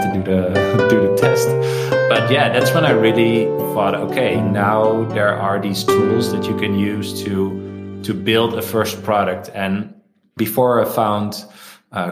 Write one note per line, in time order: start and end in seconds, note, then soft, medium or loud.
0.00 0.11 A#3 medium
0.00 0.11 G5 medium
0.11 0.78 G2 medium
0.55 1.92 G4 medium
0.55 0.79 D5 loud
0.78 1.23 A2 medium
0.78 1.22 B4 medium
1.22 1.46 B2 medium
1.22 1.87 A#4 medium
1.46 2.61 C3 medium
1.92 2.84 A#4 medium
1.92 2.14 C5 medium
2.15 2.62 A#2 medium
2.15 2.63 D5 loud
2.61 2.86 C3 medium
2.61 5.05 C5 medium
2.86 5.86 D3 medium
2.86 3.58 F#3 medium
2.86 3.58 C4 medium
2.86 4.08 F#4 medium
2.86 3.34 A4 medium
3.35 5.86 A4 medium
3.59 5.09 F#3 medium
3.59 4.83 C4 medium
4.09 5.09 F#4 medium
4.33 5.86 A2 medium
4.84 5.86 C4 medium
5.10 5.86 F#3 medium
5.10 5.86 F#4 medium
5.88 9.41 G2 medium
5.88 9.36 G4 medium
5.94 9.46 G3 medium
5.99 9.51 B3 medium
6.04 9.56 F4 medium
6.09 9.61 A4 medium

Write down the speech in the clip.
to do the do the test. But yeah, that's when I really thought, okay, now there are these tools that you can use to to build a first product. And before I found uh,